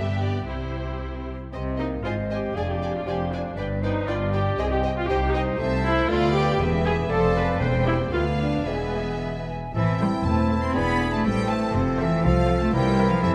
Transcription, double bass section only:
Already playing: G1
0.48 C2
1.52 C2
2.04 G#1
2.55 F1
3.06 F1
3.56 G1
4.07 G1
4.58 C2
5.09 C2
5.59 C2
6.10 D2
6.60 E1
7.10 F1
7.60 E1
8.12 D2
8.66 E1
9.74 A1
10.25 E1
10.75 E1
11.25 A1
11.74 F1
12.24 C2
12.74 C2
13.23 F2

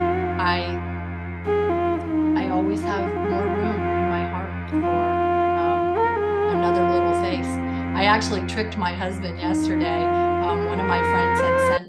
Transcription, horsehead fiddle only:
0.00 F4
0.14 F#4
0.28 F4
1.46 G#4
1.69 F4
1.97 D#4
2.38 C4
2.53 D#4
2.83 F4
2.91 G#4
2.98 F4
3.06 G#4
3.16 F4
3.24 G#4
3.31 F4
3.39 G#4
3.47 F4
3.54 G#4
3.64 F4
3.71 G#4
3.78 F4
4.71 D#4
4.83 F4
5.97 A#4
6.08 A#4
6.16 G#4
6.56 F4
7.33 C4
9.39 D#4
9.83 F4
10.49 G#4
10.79 A#4
11.39 C5

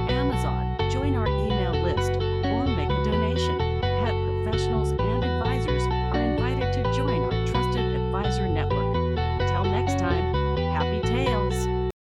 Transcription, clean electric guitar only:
0.09 F#4 B4
0.32 F#4 A4
0.79 F#4 A4
1.26 G4 B4
1.50 F#4 B4
1.73 F#4 A4
1.97 F#4 B4
2.20 F#4 A4
2.43 C#4 F#4
2.66 F#4 A4
2.90 F#4 B4
3.12 G4 B4
3.36 F#4 B4
3.60 F#4 A4
3.83 F#4 B4
4.06 F#4 A4
4.53 F#4 A4
4.99 G4 B4
5.22 F#4 B4
5.45 F#4 A4
5.68 F#4 B4
5.91 F#4 A4
6.14 D4 F#4
6.38 F#4 A4
6.61 F#4 B4
6.85 G4 B4
7.08 F#4 B4
7.31 F#4 A4
7.55 F#4 B4
7.78 F#4 A4
8.24 F#4 A4
8.71 G4 B4
8.94 F#4 B4
9.17 F#4 A4
9.40 F#4 B4
9.64 F#4 A4
9.87 C#4 F#4
10.11 F#4 A4
10.34 F#4 B4
10.57 G4 B4
10.80 F#4 B4
11.03 F#4 A4
11.26 F#4 B4
11.51 F#4 A4

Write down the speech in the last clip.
Amazon. Join our email list or make a donation. Pet professionals and advisors are invited to join our trusted advisor network. Until next time, happy tales!